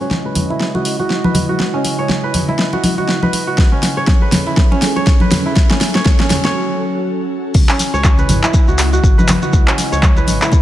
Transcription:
0.00 0.31 C#2 medium
0.00 3.54 C#3 medium
0.00 3.54 G#3 medium
0.00 1.50 C#4 medium
0.00 3.54 E4 medium
0.00 0.74 F#4 medium
0.00 0.25 B4 medium
0.00 1.15 C#5 medium
0.00 3.54 D#5 medium
0.11 snare soft
0.11 muted conga soft
0.11 high conga medium
0.25 1.24 B4 medium
0.35 0.46 G#1 medium
0.35 open hi-hat medium
0.35 high conga medium
0.35 low conga medium
0.50 2.07 E4 medium
0.50 muted conga soft
0.60 snare soft
0.75 1.06 C#2 medium
0.75 0.99 F#4 medium
0.75 muted conga medium
0.85 open hi-hat medium
0.99 1.49 F#4 medium
0.99 muted conga soft
1.10 1.43 G#1 medium
1.10 snare medium
1.24 2.23 B4 medium
1.24 high conga medium
1.35 open hi-hat medium
1.35 muted conga medium
1.35 high conga medium
1.35 low conga medium
1.49 2.73 F#4 medium
1.59 1.70 C#2 medium
1.59 snare medium
1.59 muted conga soft
1.74 3.48 C#4 medium
1.85 open hi-hat medium
1.85 muted conga soft
1.99 2.30 C#2 loud
1.99 3.13 C#5 loud
2.09 snare medium
2.09 muted conga soft
2.09 high conga medium
2.23 3.22 B4 medium
2.34 2.45 G#1 medium
2.34 open hi-hat medium
2.34 high conga medium
2.34 low conga medium
2.48 4.05 E4 medium
2.48 muted conga soft
2.59 snare medium
2.73 3.04 C#2 medium
2.73 2.98 F#4 medium
2.73 muted conga medium
2.84 open hi-hat medium
2.84 high conga loud
2.98 3.47 F#4 medium
2.98 muted conga soft
3.08 3.41 G#1 medium
3.08 snare medium
3.23 4.21 B4 medium
3.23 high conga medium
3.33 open hi-hat medium
3.33 muted conga soft
3.47 4.94 F#4 medium
3.58 3.69 C#2 loud
3.58 7.51 F#3 medium
3.58 7.51 C#4 medium
3.58 5.54 G#4 medium
3.58 7.51 A4 medium
3.58 kick loud
3.58 snare medium
3.58 muted conga soft
3.72 4.71 C#4 medium
3.83 snare medium
3.83 open hi-hat medium
3.83 muted conga soft
3.97 4.28 C#2 loud
3.97 4.96 C#5 medium
4.07 kick loud
4.07 snare medium
4.07 muted conga soft
4.07 high conga medium
4.22 5.21 B4 medium
4.32 4.43 G#1 loud
4.32 snare medium
4.32 open hi-hat medium
4.32 high conga medium
4.32 low conga medium
4.46 5.45 E4 medium
4.46 muted conga soft
4.57 kick loud
4.57 snare medium
4.71 5.02 C#2 loud
4.71 5.70 C#4 medium
4.71 muted conga medium
4.82 snare medium
4.82 open hi-hat medium
4.96 5.95 C#5 medium
4.96 muted conga soft
5.07 5.40 G#1 loud
5.07 kick loud
5.07 snare medium
5.20 6.44 B4 medium
5.20 high conga loud
5.31 snare medium
5.31 open hi-hat medium
5.31 muted conga medium
5.31 high conga medium
5.31 low conga medium
5.46 7.02 E4 medium
5.56 5.67 C#2 medium
5.56 7.53 F#4 medium
5.56 kick loud
5.56 snare medium
5.56 muted conga medium
5.70 6.20 C#4 medium
5.70 snare medium
5.81 snare loud
5.81 open hi-hat medium
5.81 muted conga soft
5.95 6.26 C#2 loud
5.95 6.44 C#5 loud
5.95 snare medium
6.05 kick loud
6.05 snare loud
6.05 muted conga medium
6.05 high conga medium
6.20 7.69 C#4 medium
6.20 snare medium
6.30 6.41 G#1 loud
6.30 snare loud
6.30 open hi-hat medium
6.30 high conga medium
6.30 low conga medium
6.45 7.59 C#5 loud
6.45 snare medium
6.45 muted conga soft
7.54 7.65 C#2 medium
7.54 10.62 C#3 medium
7.54 10.62 G#3 medium
7.54 10.62 E4 medium
7.54 10.62 D#5 medium
7.54 kick loud
7.54 crash loud
7.54 maracas medium
7.68 9.43 C#4 medium
7.68 clap medium
7.68 maracas soft
7.79 open hi-hat medium
7.79 muted conga soft
7.79 maracas loud
7.94 8.25 C#2 loud
7.94 9.08 C#5 loud
7.94 maracas soft
8.04 kick loud
8.04 clap medium
8.04 high conga medium
8.04 maracas medium
8.18 9.17 B4 medium
8.18 muted conga soft
8.18 maracas soft
8.29 8.40 G#1 loud
8.29 open hi-hat medium
8.29 high conga medium
8.29 low conga medium
8.29 maracas medium
8.43 10.00 E4 medium
8.43 clap medium
8.43 maracas soft
8.53 kick loud
8.53 muted conga soft
8.53 maracas medium
8.68 8.99 C#2 loud
8.68 8.93 F#4 medium
8.68 maracas soft
8.78 clap medium
8.78 open hi-hat loud
8.78 maracas medium
8.93 9.42 F#4 medium
8.93 muted conga soft
8.93 maracas soft
9.04 9.36 G#1 medium
9.04 kick loud
9.04 maracas soft
9.18 10.17 B4 medium
9.18 high conga loud
9.18 maracas soft
9.28 clap medium
9.28 open hi-hat medium
9.28 high conga loud
9.28 low conga medium
9.28 maracas loud
9.42 10.62 F#4 medium
9.42 muted conga medium
9.42 maracas soft
9.53 9.64 C#2 medium
9.53 kick loud
9.53 maracas medium
9.67 10.62 C#4 medium
9.67 clap loud
9.67 maracas soft
9.78 open hi-hat loud
9.78 muted conga medium
9.78 maracas medium
9.92 10.23 C#2 loud
9.92 10.62 C#5 loud
9.92 maracas soft
10.03 kick loud
10.03 clap medium
10.03 high conga medium
10.03 maracas medium
10.16 10.62 B4 medium
10.16 muted conga soft
10.16 maracas soft
10.27 10.38 G#1 loud
10.27 open hi-hat medium
10.27 high conga medium
10.27 maracas medium
10.42 10.62 E4 medium
10.42 clap medium
10.42 maracas soft
10.52 kick loud
10.52 muted conga medium
10.52 maracas medium

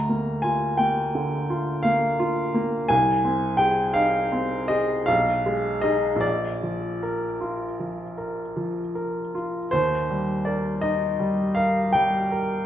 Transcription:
0.00 2.87 D2 soft
0.00 0.43 A#5 medium
0.09 0.65 A#3 soft
0.42 1.01 F4 soft
0.42 0.78 G#5 medium
0.77 1.36 A#3 soft
0.77 1.85 G5 medium
1.15 1.72 D3 soft
1.50 2.06 F4 soft
1.83 2.41 A#3 soft
1.83 2.90 F5 medium
2.20 2.77 F4 soft
2.54 2.91 A#3 soft
2.88 5.04 C2 medium
2.88 3.59 G#5 medium
3.25 3.81 C4 soft
3.57 4.17 G#4 soft
3.57 3.94 G5 medium
3.94 4.55 D#4 soft
3.94 4.70 F5 medium
4.32 4.93 C4 soft
4.68 5.08 G#4 soft
4.68 5.07 D#5 medium
5.06 6.19 B1 medium
5.06 5.82 F5 medium
5.46 6.07 G#3 soft
5.81 6.19 D#4 soft
5.81 6.19 G#4 soft
5.81 6.22 D#5 medium
6.16 9.66 A#1 soft
6.21 9.34 D5 medium
6.63 7.25 F3 soft
7.03 7.64 A#4 soft
7.41 8.02 F4 soft
7.80 8.42 F3 soft
8.18 8.80 A#4 soft
8.57 9.19 F3 soft
8.95 9.58 A#4 soft
9.35 9.73 F4 soft
9.71 12.65 D#2 soft
9.71 10.46 C5 medium
10.10 10.69 G3 soft
10.45 11.05 A#4 soft
10.45 10.83 D5 soft
10.81 11.42 D#4 soft
10.81 11.56 D#5 medium
11.19 11.79 G3 soft
11.55 12.17 A#4 soft
11.55 11.93 F5 medium
11.93 12.54 G3 soft
11.93 12.65 G5 medium
12.32 12.65 A#4 soft

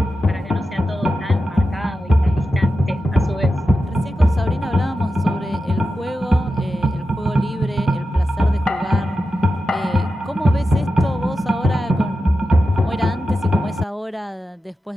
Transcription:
0.24 taiko low-mid loud
0.24 taiko high medium
0.41 taiko high soft
0.51 taiko low-mid loud
0.51 taiko high medium
0.51 high woodblock soft
0.66 taiko high soft
0.78 taiko low-mid medium
0.78 taiko high medium
0.78 high woodblock soft
0.94 taiko high soft
1.03 taiko low-mid loud
1.03 taiko high medium
1.03 high woodblock medium
1.21 taiko high soft
1.31 taiko low-mid medium
1.31 taiko high soft
1.46 taiko high soft
1.46 high woodblock soft
1.57 taiko medium
1.57 taiko low-mid medium
1.57 taiko high medium
1.57 high woodblock soft
1.73 taiko high soft
1.84 taiko high medium
1.84 high woodblock soft
2.00 taiko high soft
2.10 taiko medium
2.10 taiko low-mid medium
2.10 taiko mid medium
2.10 taiko high medium
2.10 high woodblock soft
2.26 taiko low-mid medium
2.26 taiko mid medium
2.26 taiko high soft
2.37 taiko low-mid medium
2.37 taiko mid medium
2.37 taiko high soft
2.53 taiko low-mid medium
2.53 taiko mid medium
2.53 taiko high soft
2.62 taiko low-mid medium
2.62 taiko mid medium
2.62 taiko high medium
2.62 high woodblock soft
2.79 taiko low-mid medium
2.79 taiko mid medium
2.79 taiko high soft
2.90 taiko high medium
2.90 high woodblock soft
3.05 taiko low-mid medium
3.05 taiko mid medium
3.05 taiko high soft
3.15 taiko medium
3.15 taiko low-mid medium
3.15 taiko mid medium
3.15 taiko high medium
3.15 high woodblock soft
3.34 taiko high soft
3.43 taiko low-mid medium
3.43 taiko mid loud
3.43 taiko high soft
3.58 taiko high soft
3.58 high woodblock soft
3.68 taiko medium
3.68 taiko low-mid medium
3.68 taiko mid medium
3.68 taiko high medium
3.68 high woodblock soft
3.87 taiko high soft
3.95 taiko low-mid medium
3.95 taiko mid medium
3.95 taiko high medium
3.95 high woodblock soft
4.13 taiko high soft
4.21 taiko medium
4.21 taiko low-mid medium
4.21 taiko high medium
4.21 high woodblock soft
4.37 taiko low-mid medium
4.47 taiko low-mid medium
4.47 taiko high soft
4.47 high woodblock soft
4.62 taiko high soft
4.62 high woodblock soft
4.73 taiko low-mid medium
4.73 taiko high medium
4.73 high woodblock soft
5.00 taiko low-mid medium
5.00 taiko high medium
5.00 high woodblock soft
5.15 taiko low-mid medium
5.15 taiko high soft
5.15 high woodblock soft
5.26 taiko low-mid medium
5.26 taiko high medium
5.26 high woodblock soft
5.52 taiko low-mid medium
5.52 taiko high soft
5.52 high woodblock soft
5.68 taiko low-mid medium
5.68 taiko high medium
5.68 high woodblock soft
5.78 taiko low-mid medium
5.78 taiko high medium
5.78 high woodblock soft
6.07 high woodblock soft
6.21 taiko high soft
6.21 high woodblock soft
6.31 taiko medium
6.31 taiko mid medium
6.31 taiko high medium
6.31 high woodblock soft
6.47 taiko mid medium
6.57 taiko mid medium
6.57 taiko high soft
6.57 high woodblock soft
6.74 taiko high medium
6.83 taiko medium
6.83 taiko mid medium
6.83 taiko high medium
6.83 high woodblock soft
7.09 taiko mid medium
7.09 taiko high medium
7.09 high woodblock soft
7.25 taiko mid medium
7.25 taiko high soft
7.25 high woodblock soft
7.35 taiko mid medium
7.35 taiko high medium
7.35 high woodblock soft
7.62 taiko mid medium
7.62 taiko high soft
7.77 taiko mid medium
7.77 taiko high medium
7.77 high woodblock soft
7.87 taiko mid medium
7.87 taiko high medium
7.87 high woodblock medium
8.14 taiko medium
8.14 high woodblock soft
8.29 high woodblock soft
8.40 taiko medium
8.40 taiko low-mid medium
8.40 taiko high medium
8.40 high woodblock soft
8.66 taiko rim medium
8.66 taiko high soft
8.66 high woodblock soft
8.80 taiko high soft
8.80 high woodblock soft
8.91 taiko low-mid medium
8.91 taiko high medium
8.91 high woodblock medium
9.17 taiko high medium
9.17 high woodblock soft
9.33 taiko high soft
9.33 high woodblock soft
9.43 taiko low-mid medium
9.43 taiko high medium
9.43 high woodblock medium
9.69 taiko rim medium
9.69 taiko high soft
9.69 high woodblock soft
9.84 taiko high medium
9.84 high woodblock soft
9.94 taiko low-mid medium
9.94 taiko high medium
9.94 high woodblock soft
10.21 high woodblock soft
10.36 taiko high soft
10.36 high woodblock soft
10.45 taiko medium
10.45 taiko low-mid medium
10.45 taiko mid medium
10.45 taiko high medium
10.45 high woodblock medium
10.71 taiko low-mid medium
10.71 taiko mid medium
10.71 taiko high medium
10.71 high woodblock soft
10.87 taiko high medium
10.87 high woodblock soft
10.96 taiko medium
10.96 taiko low-mid loud
10.96 taiko mid medium
10.96 taiko high medium
10.96 high woodblock medium
11.23 taiko high medium
11.23 high woodblock soft
11.38 taiko high soft
11.38 high woodblock soft
11.49 taiko high medium
11.49 high woodblock medium
11.64 taiko low-mid medium
11.64 taiko mid medium
11.74 taiko high medium
11.74 high woodblock soft
11.90 taiko low-mid medium
11.90 taiko mid medium
11.90 taiko high medium
11.90 high woodblock soft
12.00 taiko high medium
12.00 high woodblock soft
12.25 taiko medium
12.25 taiko high soft
12.25 high woodblock soft
12.39 taiko high medium
12.39 high woodblock soft
12.50 taiko loud
12.50 taiko low-mid medium
12.50 taiko high medium
12.50 high woodblock soft
12.68 taiko low-mid medium
12.76 taiko low-mid medium
12.76 taiko high soft
12.76 high woodblock soft
12.92 taiko high soft
12.92 high woodblock soft
13.02 taiko low-mid loud
13.02 taiko high medium
13.02 high woodblock soft
13.28 taiko low-mid medium
13.28 taiko high medium
13.28 high woodblock soft
13.43 taiko low-mid medium
13.43 taiko high soft
13.43 high woodblock soft
13.53 taiko low-mid medium
13.53 taiko high medium
13.53 high woodblock medium
13.78 taiko low-mid medium
13.78 high woodblock soft

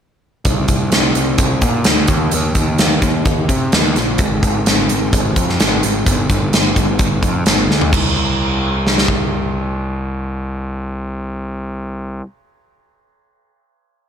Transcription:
0.45 0.67 C2 medium
0.45 kick medium
0.45 closed hi-hat medium
0.68 0.91 C2 medium
0.68 kick medium
0.68 closed hi-hat medium
0.92 1.14 C2 medium
0.92 snare medium
0.92 closed hi-hat medium
1.15 1.37 C2 medium
1.15 closed hi-hat medium
1.38 1.61 C2 medium
1.38 kick medium
1.38 closed hi-hat medium
1.62 1.84 A#2 medium
1.62 kick medium
1.62 closed hi-hat medium
1.84 2.08 D2 medium
1.84 snare loud
1.84 closed hi-hat medium
2.07 2.31 D#2 medium
2.07 kick medium
2.07 closed hi-hat medium
2.31 2.54 D#2 medium
2.31 closed hi-hat medium
2.55 2.77 D#2 medium
2.55 kick medium
2.55 closed hi-hat medium
2.78 3.01 D#2 medium
2.78 snare medium
2.78 closed hi-hat medium
3.02 3.24 D#2 medium
3.02 kick medium
3.02 closed hi-hat medium
3.25 3.48 D#2 medium
3.25 kick loud
3.25 closed hi-hat medium
3.48 3.71 C3 medium
3.48 kick medium
3.48 closed hi-hat medium
3.72 3.95 D#2 medium
3.72 snare medium
3.72 closed hi-hat medium
3.96 4.18 A#1 medium
3.96 snare soft
3.96 closed hi-hat medium
4.18 4.41 G#1 medium
4.18 kick loud
4.18 closed hi-hat medium
4.43 4.65 G#1 medium
4.43 kick medium
4.43 closed hi-hat medium
4.66 4.89 G#1 medium
4.66 snare loud
4.66 closed hi-hat medium
4.89 5.12 G#1 medium
4.89 closed hi-hat medium
5.13 5.35 G#1 medium
5.13 kick loud
5.13 closed hi-hat medium
5.36 5.58 F2 medium
5.36 kick medium
5.36 closed hi-hat medium
5.49 snare soft
5.60 5.82 G#1 medium
5.60 snare loud
5.60 closed hi-hat medium
5.83 6.06 G#1 medium
5.83 closed hi-hat medium
6.06 6.28 G1 medium
6.06 kick loud
6.06 closed hi-hat medium
6.29 6.51 G1 medium
6.29 kick medium
6.29 closed hi-hat medium
6.53 6.75 G1 medium
6.53 snare medium
6.53 closed hi-hat medium
6.76 6.98 G1 medium
6.76 kick medium
6.76 closed hi-hat soft
6.99 7.21 G1 medium
6.99 kick loud
6.99 closed hi-hat medium
7.23 7.45 F2 medium
7.23 kick medium
7.23 closed hi-hat soft
7.46 7.67 G1 medium
7.46 snare medium
7.46 closed hi-hat medium
7.68 7.90 D2 medium
7.68 snare soft
7.81 floor tom medium
7.92 12.21 C2 medium
7.92 kick medium
7.92 crash medium
8.87 snare soft
8.98 snare medium
9.08 kick medium

